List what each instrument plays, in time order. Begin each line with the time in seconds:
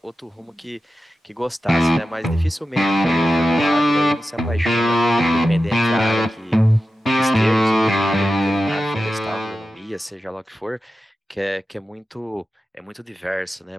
1.69 distorted electric guitar E2
1.97 muted distorted electric guitar stroke
2.25 distorted electric guitar E2
2.76 distorted electric guitar G2
3.05 distorted electric guitar E2
3.58 distorted electric guitar D3
4.11 muted distorted electric guitar stroke
4.39 distorted electric guitar E2
4.66 distorted electric guitar A#2
5.19 distorted electric guitar E2
5.45 distorted electric guitar E2
5.72 distorted electric guitar A#2
5.99 distorted electric guitar A2
6.26 muted distorted electric guitar stroke
6.53 distorted electric guitar A2
7.06 distorted electric guitar C3
7.34 distorted electric guitar A2
7.88 distorted electric guitar G2
8.14 distorted electric guitar G2
8.68 distorted electric guitar D3
8.95 distorted electric guitar A2
9.75 distorted electric guitar E3